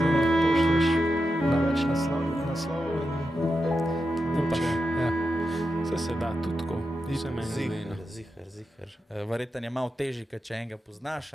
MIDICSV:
0, 0, Header, 1, 5, 480
1, 0, Start_track
1, 0, Key_signature, 4, "major"
1, 0, Tempo, 860832
1, 781, Tempo, 950872
1, 1261, Tempo, 1006711
1, 1741, Tempo, 970874
1, 1742, Time_signature, 4, 2, 24, 8
1, 5022, End_track
2, 0, Start_track
2, 0, Title_t, "Felt piano"
2, 0, Program_c, 0, 0
2, 0, Control_c, 0, 64, 127
2, 0, Note_on_c, 0, 40, 47
2, 70, Note_on_c, 0, 73, 36
2, 299, Note_on_c, 0, 61, 39
2, 441, Note_off_c, 0, 73, 0
2, 534, Note_on_c, 0, 68, 35
2, 683, Note_off_c, 0, 61, 0
2, 763, Note_off_c, 0, 40, 0
2, 786, Note_on_c, 0, 40, 35
2, 922, Note_off_c, 0, 68, 0
2, 1023, Note_on_c, 0, 73, 36
2, 1261, Note_on_c, 0, 61, 32
2, 1408, Note_off_c, 0, 73, 0
2, 1500, Note_on_c, 0, 68, 31
2, 1648, Note_off_c, 0, 61, 0
2, 1725, Note_off_c, 0, 40, 0
2, 1740, Note_off_c, 0, 68, 0
2, 1741, Note_on_c, 0, 40, 30
2, 1753, Control_c, 0, 64, 0
2, 1776, Note_on_c, 0, 52, 30
2, 1809, Note_on_c, 0, 64, 29
2, 1844, Note_on_c, 0, 68, 30
2, 1864, Control_c, 0, 64, 127
2, 1882, Note_on_c, 0, 71, 30
2, 1914, Note_on_c, 0, 80, 30
2, 3880, Note_off_c, 0, 40, 0
2, 3915, Note_off_c, 0, 52, 0
2, 3948, Note_off_c, 0, 64, 0
2, 3983, Note_off_c, 0, 68, 0
2, 4021, Note_off_c, 0, 71, 0
2, 4054, Note_off_c, 0, 80, 0
2, 5022, End_track
3, 0, Start_track
3, 0, Title_t, "Clarinet"
3, 0, Program_c, 1, 71
3, 0, Note_on_c, 1, 64, 82
3, 785, Note_on_c, 1, 61, 56
3, 792, Note_off_c, 1, 64, 0
3, 1263, Note_off_c, 1, 61, 0
3, 1737, Note_on_c, 1, 64, 52
3, 3876, Note_off_c, 1, 64, 0
3, 5022, End_track
4, 0, Start_track
4, 0, Title_t, "Viola section"
4, 0, Program_c, 2, 48
4, 66, Note_on_c, 2, 56, 41
4, 68, Note_on_c, 2, 64, 42
4, 297, Note_off_c, 2, 56, 0
4, 297, Note_off_c, 2, 64, 0
4, 301, Note_on_c, 2, 52, 41
4, 301, Note_on_c, 2, 61, 41
4, 537, Note_off_c, 2, 52, 0
4, 537, Note_off_c, 2, 61, 0
4, 541, Note_on_c, 2, 64, 42
4, 542, Note_on_c, 2, 56, 42
4, 784, Note_on_c, 2, 61, 39
4, 785, Note_off_c, 2, 64, 0
4, 786, Note_off_c, 2, 56, 0
4, 786, Note_on_c, 2, 52, 43
4, 1002, Note_off_c, 2, 61, 0
4, 1003, Note_off_c, 2, 52, 0
4, 1024, Note_on_c, 2, 64, 35
4, 1028, Note_on_c, 2, 56, 36
4, 1265, Note_off_c, 2, 64, 0
4, 1267, Note_off_c, 2, 56, 0
4, 1268, Note_on_c, 2, 61, 35
4, 1271, Note_on_c, 2, 52, 35
4, 1506, Note_off_c, 2, 61, 0
4, 1508, Note_off_c, 2, 52, 0
4, 1511, Note_on_c, 2, 56, 35
4, 1511, Note_on_c, 2, 64, 34
4, 1745, Note_off_c, 2, 56, 0
4, 1746, Note_off_c, 2, 64, 0
4, 1750, Note_on_c, 2, 59, 38
4, 1751, Note_on_c, 2, 56, 37
4, 3889, Note_off_c, 2, 59, 0
4, 3890, Note_off_c, 2, 56, 0
4, 5022, End_track
5, 0, Start_track
5, 0, Title_t, "Cello section"
5, 0, Program_c, 3, 48
5, 0, Note_on_c, 3, 40, 58
5, 236, Note_off_c, 3, 40, 0
5, 296, Note_on_c, 3, 40, 50
5, 724, Note_off_c, 3, 40, 0
5, 784, Note_on_c, 3, 40, 50
5, 1205, Note_off_c, 3, 40, 0
5, 1265, Note_on_c, 3, 40, 46
5, 1689, Note_off_c, 3, 40, 0
5, 1746, Note_on_c, 3, 40, 41
5, 3885, Note_off_c, 3, 40, 0
5, 5022, End_track
0, 0, End_of_file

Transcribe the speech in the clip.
zeng, pošleš na več naslon, naslovov in mogoče. Ja. Vse se da tudi tako. Vse meni zdi. Zihar, no. zihar. Eh, Verjetno je malo težje, kot če enega poznaš.